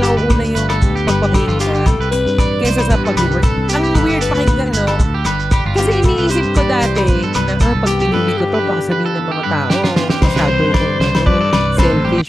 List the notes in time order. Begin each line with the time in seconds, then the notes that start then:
Already playing: G1 G2 F4
0.03 D4 G4 A4, closed hi-hat, shekere
0.17 D2 B4, shekere
0.29 D3, kick, cross-stick, low agogo, shekere
0.44 shekere
0.55 G1 F4 B4, closed hi-hat, shekere
0.69 A4, cross-stick, low agogo, shekere
0.82 D2 B3 G4, kick, shekere
0.95 G4, shekere
1.07 G1 G2 B4, cross-stick, closed hi-hat, low agogo, shekere
1.23 shekere
1.34 D4 G4 A4, kick, cross-stick, low agogo, shekere
1.48 G1 F4, shekere
1.60 B3 F4 G4, closed hi-hat, shekere
1.74 G4, shekere
1.86 C2 C3 E4 A4, kick, cross-stick, low agogo, shekere
2.00 C2 B4, shekere
2.11 C4 B4, muted clean electric guitar stroke, closed hi-hat
2.26 G2, shekere
2.38 E3 D5, kick, cross-stick, low agogo, shekere
2.64 C2 E4 C5, closed hi-hat, shekere
2.78 cross-stick, low agogo, shekere
2.90 G2 B3 G4 B4, kick, shekere
3.05 A4, shekere
3.16 C2 G2 B4, cross-stick, closed hi-hat, low agogo, shekere
3.32 shekere
3.42 C4 A4, kick, cross-stick, low agogo, shekere
3.56 C2
3.69 B3 G4, closed hi-hat, shekere
3.83 G4, shekere
3.95 G1 G2 F4 A4 B4, kick, cross-stick, low agogo, shekere
4.08 G1 G4, shekere
4.21 D4 A4 B4, closed hi-hat, shekere
4.35 D2 B4, shekere
4.46 muted nylon-string guitar stroke, kick, cross-stick, low agogo, shekere
4.73 G1 F4 B4, closed hi-hat, shekere
4.87 A4, cross-stick, low agogo, shekere
5.00 D2, muted nylon-string guitar stroke, kick, shekere
5.14 G4
5.25 G1 G2 B4, cross-stick, closed hi-hat, low agogo, shekere
5.40 shekere
5.51 D4 G4, kick, cross-stick, low agogo, shekere
5.65 G1 F4
5.77 B3 F4 G4, closed hi-hat, shekere
5.91 G4, shekere
6.03 C2 C3 E4 A4, kick, cross-stick, low agogo, shekere
6.17 C2 B4, shekere
6.28 C4 G4 C5, closed hi-hat, shekere
6.43 G2, shekere
6.55 E3 D5, kick, cross-stick, low agogo, shekere
6.81 C2 E4 C5, closed hi-hat, shekere
6.95 cross-stick, low agogo, shekere
7.07 G2 B3 B4, kick, shekere
7.22 A4, shekere
7.34 C2 G2 B4, cross-stick, closed hi-hat, low agogo, shekere
7.48 shekere
7.60 C4 A4, kick, cross-stick, low agogo, shekere
7.75 C2
7.86 B3 G4, closed hi-hat, shekere
8.00 G4, shekere
8.12 G2 D3 B3 F4 A4 B4, muted nylon-string guitar stroke
8.28 G4
8.37 D4 G4, muted clean electric guitar stroke
8.54 B4
8.66 D3
8.91 F4 B4
9.06 A4
9.19 B3
9.31 G4
9.43 G2 B4
9.70 D4 G4, snare
9.84 F4, snare
9.96 B3 F4, snare
10.10 G4, snare
10.22 C2 C3 E3 C4 C5, muted nylon-string guitar stroke, kick, snare, crash, low agogo
10.26 E4
10.35 C2 B4, snare
10.48 C4 C5
10.62 G2
10.74 E3 D5, kick, snare, low agogo
11.00 C2 E4 C5, snare
11.15 snare, low agogo
11.26 G2 G3 B4 D5, kick
11.41 A4
11.53 C2 G2 B4, snare, low agogo
11.77 C4 A4 C5, kick, snare, low agogo
11.93 A1
12.05 G3 G4
12.18 G4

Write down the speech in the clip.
nauuna yung pagpapahinga kesa sa pag-work. Ang weird pakinggan, no? Kasi iniisip ko dati na ah, pag pinili ko to, baka sabihin ng mga tao, masyado kung ano, selfish